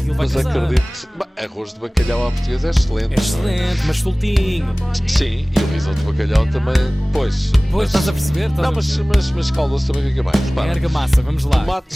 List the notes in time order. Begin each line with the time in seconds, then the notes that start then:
Already playing: C2
0.37 D2, closed hi-hat
0.76 kick, crash
1.97 F1, kick, crash
2.37 ride
2.77 kick, ride
3.16 A1, snare, ride
3.57 ride
3.97 ride
4.36 F1, kick, ride
4.77 ride
5.16 kick, ride
5.55 D2, snare, ride
5.96 snare, ride
6.35 kick, ride
6.75 G1, kick, ride
7.15 ride
7.54 kick, ride
7.94 D2, snare, ride
8.34 ride
8.74 ride
9.14 C2, kick, ride
9.54 ride
9.94 ride
10.33 C2, snare, ride
10.74 ride
11.13 kick, ride
11.53 F1, kick, ride